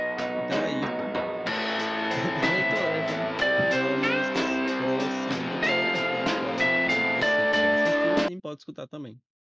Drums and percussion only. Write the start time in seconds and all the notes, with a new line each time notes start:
0.18 kick, closed hi-hat
0.51 snare
0.83 high tom
0.99 mid tom
1.15 mid tom
1.47 kick, crash
1.79 closed hi-hat
2.11 closed hi-hat
2.43 snare, closed hi-hat
2.76 closed hi-hat
3.08 closed hi-hat
3.39 kick, closed hi-hat
3.71 closed hi-hat
4.03 closed hi-hat
4.35 snare, closed hi-hat
4.68 closed hi-hat
5.00 closed hi-hat
5.31 kick, closed hi-hat
5.63 closed hi-hat
5.95 closed hi-hat
6.26 snare, closed hi-hat
6.58 closed hi-hat
6.90 closed hi-hat
7.21 kick, closed hi-hat
7.53 closed hi-hat
7.85 closed hi-hat
8.17 snare, closed hi-hat